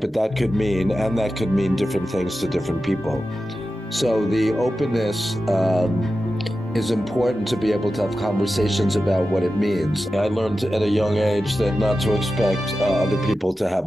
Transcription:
0.28 C2 C3 D4 G4
0.53 G3
0.76 C4 G4
1.00 D4
1.23 D4 G4
1.46 C5
1.69 G4
1.93 C5
2.16 F4 G4
2.39 D4
2.62 G3 G4
2.85 C4
3.08 A2 C#4
3.31 E3
3.55 C#4 G4
3.77 E4
4.00 E4 G4
4.23 C#5
4.45 G4
4.67 C#5
4.90 F3 G4
5.12 E4
5.35 E3 G4
5.58 C#4
5.80 A2 C4 F4
6.03 A3
6.24 C4 F4
6.48 D4
6.70 D4 F4
6.93 D5
7.16 F4
7.40 A4
7.62 E4 F4
7.86 D4
8.09 A3 F4
8.33 C4
8.56 G2
8.80 D3
9.03 C4 F4
9.28 D4
9.50 D4 F4
9.98 F4
10.47 E4 F4
10.72 D4
10.96 D3 F4 A4
11.22 C4
11.45 C2 C3 G4
11.93 G2 G3 D4 G4 D6
12.40 C4 D4 G4 D5
12.88 C3 D4 G4 C5

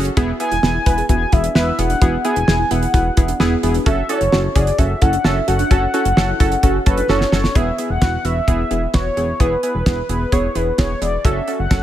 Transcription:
Already playing: F#1
0.05 closed hi-hat
0.17 E1 B3 E4 F#4 G#4, kick, closed hi-hat
0.40 B3 E4 G#4 G#5, closed hi-hat
0.51 E1 E4, closed hi-hat
0.63 E1 B3 E4 G#4, snare
0.75 E4
0.86 E1 B3 E4 B4, kick, closed hi-hat
0.98 G#4, closed hi-hat
1.09 E1 B3 E4 F#4 G#4 G#5, kick, closed hi-hat
1.32 E1 B3 E4 G#4 E5, kick, closed hi-hat
1.44 D4, closed hi-hat
1.55 E1 B3 E4 B4 E5, snare
1.78 E1 B3 E4 F#4 G#4 F#5, closed hi-hat
1.90 D4, closed hi-hat
2.02 E1 B3 E4 F#4 G#4, kick, closed hi-hat
2.25 B3 E4 G#4 G#5, closed hi-hat
2.36 E1 E4, closed hi-hat
2.48 E1 B3 E4 G#4, snare
2.59 E4
2.71 E1 B3 E4 G#4 F#5, closed hi-hat
2.82 G#4, closed hi-hat
2.94 E1 B3 E4 F#4 G#4, kick, closed hi-hat
3.17 E1 B3 E4 G#4, kick, closed hi-hat
3.28 D4, closed hi-hat
3.40 E1 B3 E4 G#4, snare
3.63 E1 B3 E4 F#4 G#4, closed hi-hat
3.74 D4, closed hi-hat
3.86 F#1 C#4 F#4 A4 E5, kick, closed hi-hat
4.09 C#4 E4 F#4 A4 C#5, closed hi-hat
4.21 F#1 E4, closed hi-hat
4.32 F#1 C#4 F#4 A4, snare
4.44 E4
4.55 F#1 C#4 E4 F#4 G#4 D5, kick, closed hi-hat
4.67 G#4, closed hi-hat
4.78 F#1 C#4 F#4 A4 E5, kick, closed hi-hat
5.01 F#1 C#4 E4 F#4 A4 F#5, kick, closed hi-hat
5.13 D4, closed hi-hat
5.24 F#1 C#4 E4 F#4 A4 E5, snare
5.48 F#1 C#4 F#4 A4 F#5, closed hi-hat
5.59 D4, closed hi-hat
5.71 F#1 C#4 F#4 A4, kick, closed hi-hat
5.94 C#4 E4 F#4 A4, closed hi-hat
6.05 F#1 E4, closed hi-hat
6.17 F#1 C#4 F#4 A4, snare
6.29 E4
6.40 F#1 C#4 E4 F#4 A4, kick, closed hi-hat
6.52 G#4, closed hi-hat
6.63 F#1 C#4 F#4 A4, kick, closed hi-hat
6.86 F#1 C#4 E4 F#4 A4 B4, kick, closed hi-hat
6.98 D4, closed hi-hat
7.09 F#1 C#4 E4 F#4 A4 C#5, snare
7.21 snare
7.32 F#1 C#4 F#4 A4, snare
7.44 D4, snare
7.55 E1 B3 E4 G#4 E5, kick, closed hi-hat
7.78 B3 E4 G#4, closed hi-hat
7.90 E1 F#5
8.02 E1 B3 E4 F#4, kick, snare, closed hi-hat
8.25 E1 B3 E4 F#4 E5, closed hi-hat
8.48 E1 B3 E4 G#4, kick, closed hi-hat
8.71 E1 B3 E4 G#4, closed hi-hat
8.94 E1 B3 E4 F#4 C#5, kick, snare, closed hi-hat
9.17 E1 B3 E4 G#4, closed hi-hat
9.40 E1 B3 E4 G#4 B4, kick, closed hi-hat
9.63 B3 E4 G#4 B4, closed hi-hat
9.75 E1
9.86 E1 B3 E4 G#4 B4, kick, snare, closed hi-hat
10.09 E1 B3 E4 G#4 B4, closed hi-hat
10.32 E1 B3 E4 G#4 C#5, kick, closed hi-hat
10.55 E1 B3 E4 G#4 B4, closed hi-hat
10.78 E1 B3 E4 G#4 C#5, kick, snare, closed hi-hat
11.02 E1 B3 E4 G#4 D5, closed hi-hat
11.25 F#1 C#4 F#4 A4 E5, kick, closed hi-hat
11.48 C#4 F#4 A4, closed hi-hat
11.59 F#1 F#5
11.71 F#1 C#4 F#4 A4, kick, snare, closed hi-hat

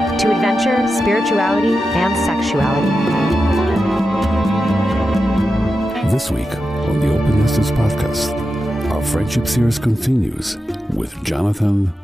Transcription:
Already playing: D2 D3 A#3 D4 D5 G5
0.19 G4
0.44 D4
0.71 A#3
0.96 G3 A5
1.23 A#3
1.50 D4 A#5
1.77 G4
2.03 D4
2.30 A#3
2.58 D2 D3 A3 E4 A5
2.86 C#4
3.15 E4
3.45 G4
3.73 E4 C#5 E5
4.05 C#4
4.37 A3
4.67 C#4
5.00 E4
5.35 G4
5.70 E4
6.05 C#4
6.40 D2 D3 A3 F4 A4 D5

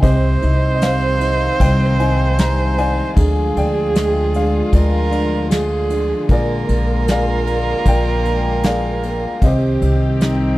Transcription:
0.02 C2 C3 D#3 G3 C4 D#4 G4 C5 D#5, kick, ride
0.42 C2 D#4, ride
0.74 D#5
0.81 G3 C5 F5, snare, ride
1.20 D#4, ride
1.60 C2 G3 C5 D#5 G5, kick, ride
2.00 D#4 G#5, ride
2.38 G3 A#5, snare, ride
2.78 D#4 D5 F5 G#5, ride
3.14 D2 D3 F3 G#3 F4 G#4, kick, ride
3.56 D2 D4 D5 G5, ride
3.95 G#3, snare, ride
4.34 D4 F5, ride
4.73 D2 G#3 F4 G#4 A#4 D5, kick, ride
5.11 D4, ride
5.50 G#3 G#4, snare, ride
5.90 D4, ride
6.29 A#1 G#3 A#3 F4 G#4 A#4 D5, kick, ride
6.67 A#1 A#3, ride
7.07 A#3 G#4 D5, snare, ride
7.12 F5
7.46 A#3, ride
7.86 A#1 A#3 D5 G5, kick, ride
8.24 A#3, ride
8.63 A#3 G#4 D5 F5, snare, ride
9.03 A#3, ride
9.42 C2 D#3 G3 C4 G4 D#5, kick, ride
9.46 C5
9.82 C2 C4, ride
10.21 C4 D#4, snare, ride

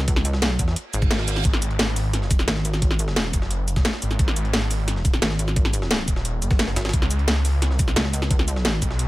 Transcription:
Already playing: C#2
0.08 kick, closed hi-hat
0.16 snare
0.25 closed hi-hat, cabasa
0.33 C2, snare
0.42 snare, closed hi-hat
0.59 E2, kick, closed hi-hat, cabasa
0.68 snare
0.76 closed hi-hat, reverse cymbal
0.93 G#1, closed hi-hat, cabasa
1.02 kick, cabasa
1.11 snare, closed hi-hat
1.19 snare
1.28 closed hi-hat, cabasa
1.36 snare, cabasa
1.45 G#1, kick, closed hi-hat
1.53 snare
1.62 G#1, closed hi-hat, cabasa
1.71 closed hi-hat
1.79 snare, closed hi-hat
1.88 closed hi-hat
1.96 closed hi-hat, open hi-hat, cabasa
2.13 snare, closed hi-hat
2.22 snare
2.31 kick, closed hi-hat, cabasa
2.39 snare, cabasa
2.48 G#1, snare, closed hi-hat
2.56 snare
2.65 closed hi-hat, cabasa
2.73 snare, cabasa
2.82 kick, closed hi-hat
2.91 snare
2.99 closed hi-hat, cabasa
3.08 snare
3.16 snare, closed hi-hat
3.33 F#1, kick, closed hi-hat, cabasa
3.42 snare
3.51 closed hi-hat
3.68 closed hi-hat, cabasa
3.76 kick, snare, cabasa
3.85 snare, closed hi-hat
3.93 snare
4.02 G#1, closed hi-hat, cabasa
4.11 snare, cabasa
4.19 G#1, kick, closed hi-hat
4.28 snare
4.36 G#1, closed hi-hat, cabasa
4.45 closed hi-hat
4.53 snare, closed hi-hat
4.62 closed hi-hat
4.71 closed hi-hat, open hi-hat, cabasa
4.88 snare, closed hi-hat
4.96 snare
5.05 kick, closed hi-hat, cabasa
5.13 snare, cabasa
5.22 G#1, snare, closed hi-hat
5.31 snare
5.39 closed hi-hat, cabasa
5.48 snare, cabasa
5.56 kick, closed hi-hat
5.65 snare, closed hi-hat
5.73 closed hi-hat, cabasa
5.82 snare
5.91 snare, closed hi-hat
6.08 D#1, kick, closed hi-hat, cabasa
6.16 snare
6.25 closed hi-hat
6.42 F#1, closed hi-hat, cabasa
6.51 kick, snare, cabasa
6.59 snare, closed hi-hat
6.68 snare
6.76 G#1, snare, closed hi-hat, cabasa
6.85 snare, closed hi-hat, cabasa
6.89 snare, closed hi-hat
6.93 C#2, kick, closed hi-hat
7.02 snare
7.11 C#2, closed hi-hat, cabasa
7.19 closed hi-hat
7.28 snare, closed hi-hat
7.36 closed hi-hat
7.45 closed hi-hat, open hi-hat, cabasa
7.62 snare, closed hi-hat
7.71 C2, snare
7.79 kick, closed hi-hat, cabasa
7.88 snare, cabasa
7.96 C#2, snare, closed hi-hat
8.05 snare
8.13 closed hi-hat, cabasa
8.22 snare, cabasa
8.31 kick, closed hi-hat
8.39 snare
8.48 closed hi-hat, cabasa
8.56 snare
8.65 snare, closed hi-hat
8.82 B1, kick, closed hi-hat, cabasa
8.91 snare
8.99 closed hi-hat

